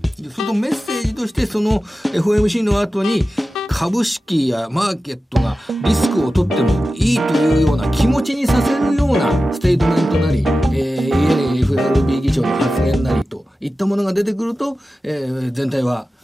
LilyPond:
<<
  \new Staff \with { instrumentName = "Hollow-body jazz guitar" } { \time 4/4 \key c \minor \tempo 4 = 91 r1 | r1 | r4. r16 <ees' bes' d''>16 r4 <ees' bes' d''>16 <ees' bes' d''>16 r8 | r4. r16 <ees' bes' d''>16 r4 r16 <ees' bes' d''>16 r16 <ees' bes' ees''>16 |
r4. r16 <g' c'' ees''>16 r4 <g' c'' ees''>16 <g' c'' ees''>16 r8 | }
  \new Staff \with { instrumentName = "Tenor saxophone" } { \time 4/4 \key c \minor r8 g'16 r8 g'16 r2 r8 | r8 g'16 r8 g'16 r2 r8 | r1 | r1 |
r1 | }
  \new Staff \with { instrumentName = "Tine electric piano" } { \time 4/4 \key c \minor r1 | r1 | r8. <bes d' ees' g'>8 r8 <bes d' ees' g'>8 r8 <bes d' ees' bes'>8 r8 <bes d' ees' g'>16~ | <bes d' ees' g'>16 r8 <bes d' ees' g'>8 r8 <bes d' ees' g'>8 r8 <bes d' ees' a'>8 r8 <bes d' ees' g'>16 |
r8. <bes c' f' g'>8 r8 <bes c' f' g'>8 r8 <bes c' f' g'>8 r8 <bes c' f' g'>16 | }
  \new Staff \with { instrumentName = "Clean electric guitar" } { \clef bass \time 4/4 \key c \minor r1 | r1 | c'16 r16 bes16 r16 bes16 r8 g16 f16 r8 f16 r16 g16 bes16 r16 | c'16 r8 bes16 r16 g16 r16 g16 f16 r8 f16 g16 r8 bes16 |
c'16 r16 bes16 r16 bes16 r8 g16 f16 r8 f16 r16 g16 bes16 r16 | }
  \new Staff \with { instrumentName = "Fingered electric bass" } { \clef bass \time 4/4 \key c \minor r1 | r1 | c,16 r8 ees,16 r8 g,16 r16 c,16 r16 c16 r8 c,16 bes,,16 b,,16 | c,16 r8 c,16 r8 ees,16 r16 c,16 r16 c16 r8 f,16 des,16 d,16 |
ees,16 r8 f,16 r8 g,16 r16 ees,16 r16 ees16 r8 ees,16 des,16 d,16 | }
  \new DrumStaff \with { instrumentName = "Drums" } \drummode { \time 4/4 <hh bd>8 hh16 hh16 <hh sn>16 hh16 <hh bd>16 hh16 <hh bd>8 <hh bd>16 hh16 <hh sn>8 <hh bd>16 hh16 | <hh bd>8 hh16 <hh bd>16 <hh sn>8 <hh bd>16 hh16 r4 r4 | <cymc bd>8 hh16 hh16 <hh sn>16 hh16 <hh bd>16 hh16 <hh bd>16 hh16 <hh bd>16 hh16 <hh sn>16 hh16 <hh bd>16 hh16 | <hh bd>8 hh16 <hh bd>16 <hh sn>16 hh16 <hh bd>16 hh16 hh8 <hh bd>16 <hh bd sn>16 <hh sn>16 hh16 hh16 hh16 |
<hh bd>8 hh16 hh16 <hh sn>8 <hh bd>16 hh16 <hh bd>16 hh16 <hh bd sn>16 hh16 <hh sn>16 hh16 <hh bd>16 hh16 | }
>>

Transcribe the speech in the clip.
うん、そのメッセージとして、その FMC の後に、株式やマーケットがリスクを取ってもいいというような気持ちにさせるようなステートメントなり、えー、イエレン FRB 議長の発言なりといったものが出てくると、えー、全体は